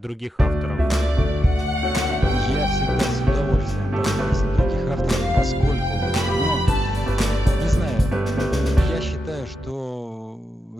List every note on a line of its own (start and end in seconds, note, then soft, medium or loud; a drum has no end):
0.39 0.76 D2 medium
0.39 0.76 A3 medium
0.39 1.14 D4 medium
0.39 0.77 F#4 medium
0.39 0.77 D5 medium
0.39 kick medium
0.78 1.16 C#2 medium
0.78 1.15 A3 medium
0.78 1.16 F#4 medium
0.78 1.16 E5 medium
0.91 1.41 D5 medium
0.91 snare medium
0.91 clap medium
1.17 1.43 D2 medium
1.17 1.79 A3 medium
1.17 1.80 F#4 medium
1.17 1.80 D5 medium
1.17 kick medium
1.44 2.19 D2 medium
1.44 2.19 F#5 medium
1.44 kick medium
1.58 snare soft
1.83 2.08 A3 medium
1.83 2.08 F#4 medium
1.83 2.09 C#5 medium
1.96 snare loud
1.96 clap medium
2.09 2.21 A3 medium
2.09 2.23 F#4 medium
2.09 2.23 E5 medium
2.22 2.47 G1 medium
2.22 2.97 G2 medium
2.22 2.84 A3 medium
2.22 2.85 G4 medium
2.22 2.85 B4 medium
2.22 2.48 G5 medium
2.22 kick medium
2.49 2.86 G1 medium
2.49 2.98 G5 medium
2.87 3.25 B1 medium
2.87 3.25 A3 medium
2.87 3.25 G4 medium
2.87 3.25 B4 medium
3.00 snare loud
3.00 clap medium
3.27 3.52 G1 medium
3.27 3.89 A3 medium
3.27 3.89 G4 medium
3.27 3.89 C#5 medium
3.27 kick medium
3.53 4.28 G1 medium
3.53 kick medium
3.67 snare soft
3.92 4.17 A3 medium
3.92 4.18 G4 medium
3.92 4.18 A4 medium
4.05 snare loud
4.05 clap medium
4.19 4.56 A3 medium
4.19 4.56 G4 medium
4.19 4.57 B4 medium
4.32 4.57 F#1 medium
4.32 kick medium
4.58 4.95 F1 medium
4.58 4.95 G3 medium
4.58 4.96 F4 medium
4.58 4.96 C5 medium
4.58 kick medium
4.97 5.34 E1 medium
4.97 5.34 G3 medium
4.97 5.35 F4 medium
4.97 5.35 C5 medium
5.10 5.60 F5 medium
5.10 snare loud
5.10 clap medium
5.36 5.62 F1 medium
5.36 5.98 G3 medium
5.36 5.98 F4 medium
5.36 5.99 C5 medium
5.36 kick medium
5.63 6.38 F1 medium
5.63 6.16 G5 medium
5.63 kick medium
6.01 6.26 G3 medium
6.01 6.26 F4 medium
6.01 6.27 B4 medium
6.15 6.68 B5 medium
6.15 snare loud
6.15 clap medium
6.27 6.65 G3 medium
6.27 6.65 F4 medium
6.27 6.66 G4 medium
6.42 6.66 F1 medium
6.67 7.05 G1 medium
6.67 7.43 G2 medium
6.67 7.05 A3 medium
6.67 7.05 G4 medium
6.67 7.05 B4 medium
6.67 6.92 A5 medium
6.67 kick medium
6.67 closed hi-hat medium
6.95 7.95 D5 medium
6.95 closed hi-hat medium
7.06 7.44 G1 medium
7.06 7.44 A3 medium
7.06 7.44 G4 medium
7.06 7.44 B4 medium
7.06 closed hi-hat soft
7.19 snare loud
7.19 clap medium
7.19 closed hi-hat medium
7.34 closed hi-hat soft
7.46 7.71 G1 medium
7.46 8.08 A3 medium
7.46 8.08 G4 medium
7.46 7.53 C#5 medium
7.46 kick medium
7.46 closed hi-hat medium
7.53 8.11 D5 medium
7.60 closed hi-hat soft
7.72 8.47 G1 loud
7.72 kick medium
7.72 closed hi-hat medium
7.86 snare soft
7.86 closed hi-hat soft
7.99 kick medium
7.99 closed hi-hat medium
8.11 8.36 A3 medium
8.11 8.36 G4 medium
8.11 8.37 B4 medium
8.11 closed hi-hat soft
8.25 snare soft
8.37 8.75 A3 medium
8.37 8.75 G4 medium
8.37 8.75 B4 medium
8.37 snare soft
8.52 8.76 C#2 medium
8.52 snare medium
8.65 snare medium
8.77 9.01 D2 medium
8.77 9.02 D2 medium
8.77 9.01 A3 medium
8.77 9.01 F#4 medium
8.77 9.01 D5 medium
8.77 kick medium
8.77 floor tom medium
8.77 crash medium